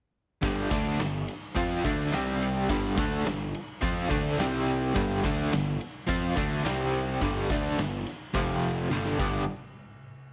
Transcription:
0.42 0.69 G1 medium
0.42 0.70 G2 medium
0.42 0.69 D3 medium
0.42 0.71 G3 loud
0.42 kick loud
0.42 ride medium
0.70 0.98 D2 medium
0.70 0.98 D3 medium
0.70 0.99 A3 medium
0.70 0.99 D4 medium
0.70 kick loud
0.70 ride medium
0.99 1.27 G1 medium
0.99 1.23 G2 medium
0.99 1.23 D3 medium
0.99 snare loud
0.99 ride medium
1.28 snare soft
1.28 ride medium
1.56 1.83 F2 medium
1.56 1.84 F3 medium
1.56 1.84 C4 loud
1.56 1.84 F4 loud
1.56 kick loud
1.56 ride loud
1.84 2.12 D2 medium
1.84 2.12 D3 medium
1.84 2.12 A3 medium
1.84 2.13 D4 medium
1.84 kick medium
1.84 ride medium
2.13 2.67 C2 medium
2.13 2.69 C3 medium
2.13 2.69 G3 medium
2.13 2.70 C4 loud
2.13 snare loud
2.13 ride medium
2.42 ride medium
2.69 2.96 G1 medium
2.69 2.97 G2 loud
2.69 2.96 D3 medium
2.69 2.98 G3 loud
2.69 kick loud
2.69 ride loud
2.97 3.24 D2 medium
2.97 3.25 D3 medium
2.97 3.26 A3 medium
2.97 3.26 D4 loud
2.97 kick loud
2.97 ride medium
3.25 3.53 G1 medium
3.25 3.48 G2 medium
3.25 3.49 D3 medium
3.25 snare loud
3.25 ride medium
3.55 ride medium
3.81 4.09 F2 medium
3.81 4.08 F3 medium
3.81 4.09 C4 medium
3.81 4.10 F4 loud
3.81 kick loud
3.81 ride medium
4.08 4.37 D2 medium
4.08 4.37 D3 medium
4.08 4.38 A3 medium
4.08 4.38 D4 medium
4.08 kick loud
4.08 ride medium
4.38 4.91 C2 loud
4.38 4.94 C3 medium
4.38 4.94 G3 medium
4.38 4.95 C4 medium
4.38 snare loud
4.38 ride medium
4.68 ride medium
4.94 5.22 G1 medium
4.94 5.22 G2 loud
4.94 5.22 D3 medium
4.94 5.23 G3 loud
4.94 kick loud
4.94 ride medium
5.24 5.51 D2 medium
5.24 5.51 D3 medium
5.24 5.52 A3 medium
5.24 5.52 D4 loud
5.24 kick loud
5.24 ride medium
5.52 5.79 G1 medium
5.52 5.75 G2 medium
5.52 5.75 D3 medium
5.52 snare loud
5.52 ride loud
5.81 ride medium
6.07 6.35 F2 medium
6.07 6.35 F3 medium
6.07 6.36 C4 loud
6.07 6.36 F4 loud
6.07 kick loud
6.07 ride medium
6.36 6.63 D2 medium
6.36 6.64 D3 medium
6.36 6.64 A3 medium
6.36 6.64 D4 medium
6.36 kick loud
6.36 ride medium
6.64 7.17 C2 medium
6.64 7.20 C3 medium
6.64 7.21 G3 medium
6.64 7.21 C4 loud
6.64 snare loud
6.64 ride loud
6.94 ride medium
7.21 7.48 G1 medium
7.21 7.49 G2 medium
7.21 7.49 D3 loud
7.21 7.50 G3 loud
7.21 kick loud
7.21 ride loud
7.50 7.77 D2 medium
7.50 7.78 D3 medium
7.50 7.78 A3 medium
7.50 7.78 D4 medium
7.50 kick loud
7.50 ride medium
7.77 8.04 G1 medium
7.77 8.01 G2 medium
7.77 8.01 D3 medium
7.77 snare loud
7.77 ride medium
8.07 snare soft
8.07 ride medium
8.34 8.88 F1 loud
8.34 8.90 F2 medium
8.34 8.90 C3 loud
8.34 8.91 F3 loud
8.34 kick loud
8.34 ride medium
8.63 ride medium
8.91 9.18 G1 medium
8.91 9.18 G2 medium
8.91 9.18 D3 medium
8.91 9.19 G3 loud
8.91 high tom medium
9.06 snare medium
9.19 9.46 G1 medium
9.19 9.42 G2 loud
9.19 9.42 D3 medium
9.19 9.43 G3 medium
9.19 9.43 B3 medium
9.19 9.43 D4 loud
9.19 kick loud
9.19 crash medium

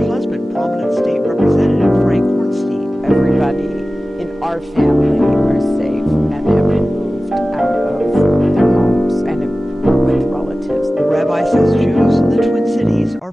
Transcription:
0.00 1.07 G3 medium
0.00 1.08 A#3 medium
0.00 1.08 D4 medium
0.00 0.56 F4 medium
0.00 0.59 A4 medium
0.55 0.81 C5 medium
0.55 0.81 F5 medium
0.82 0.97 A4 medium
0.82 0.97 D5 medium
0.97 1.23 G4 medium
0.97 1.23 C5 medium
1.24 1.39 F4 soft
1.24 1.65 A#4 medium
1.38 1.84 G1 medium
1.38 1.75 G3 medium
1.38 1.76 B3 medium
1.38 1.76 D4 medium
1.38 1.76 F4 medium
1.38 1.77 A4 medium
1.80 2.17 B1 medium
1.80 2.87 G3 medium
1.80 2.88 B3 medium
1.80 2.88 D4 medium
1.80 2.89 F4 medium
1.80 2.89 G4 loud
3.07 3.44 C2 loud
3.07 4.45 G3 medium
3.07 4.46 D4 medium
3.07 4.46 D#4 medium
3.07 4.47 F4 medium
3.07 4.47 A#4 loud
4.76 5.13 D2 loud
4.76 5.13 A3 medium
4.76 5.14 C4 medium
4.76 5.14 D4 medium
4.76 5.15 F4 medium
4.76 5.15 A4 medium
5.19 5.55 C2 medium
5.19 6.26 A3 medium
5.19 6.26 C4 medium
5.19 6.27 D4 medium
5.19 5.29 E4 medium
5.19 6.28 G4 loud
5.28 6.30 F4 medium
6.05 6.27 D#2 medium
6.45 6.82 G1 loud
6.45 7.83 G3 medium
6.45 7.84 A#3 medium
6.45 7.84 D4 medium
6.45 7.32 F4 medium
6.45 7.32 A4 medium
7.31 7.58 D5 medium
7.31 7.57 G5 medium
7.59 7.74 C5 medium
7.59 7.73 F5 medium
7.74 8.00 A4 medium
7.74 7.99 D5 medium
8.00 8.15 F4 medium
8.00 8.40 A#4 medium
8.13 8.51 G1 loud
8.13 8.51 G3 medium
8.13 8.51 B3 medium
8.13 8.52 D4 medium
8.13 8.52 F4 medium
8.13 8.53 A4 medium
8.56 8.93 B1 medium
8.56 9.63 G3 medium
8.56 9.64 B3 medium
8.56 9.64 D4 medium
8.56 9.64 F4 medium
8.56 9.65 A4 loud
9.83 10.20 C2 loud
9.83 11.22 G3 medium
9.83 11.22 D4 medium
9.83 11.22 D#4 medium
9.83 11.23 F4 medium
9.83 10.70 A#4 medium
10.69 10.95 G4 medium
10.69 10.95 C5 medium
10.97 11.11 A4 medium
10.97 11.11 D5 medium
11.12 11.38 A#4 medium
11.12 11.37 D#5 medium
11.39 11.79 C5 medium
11.39 11.79 F5 medium
11.52 11.89 G1 medium
11.52 11.89 A#3 medium
11.52 11.90 C4 medium
11.52 11.90 D4 medium
11.52 11.91 F4 medium
11.52 11.91 A4 loud
11.94 12.31 F1 medium
11.94 12.03 A3 medium
11.94 13.02 C4 medium
11.94 13.02 D4 medium
11.94 13.03 F4 medium
11.94 13.03 A4 loud
12.01 12.38 A#3 medium
12.38 13.19 A#3 medium
12.38 13.20 A#4 loud
12.81 13.03 A1 medium

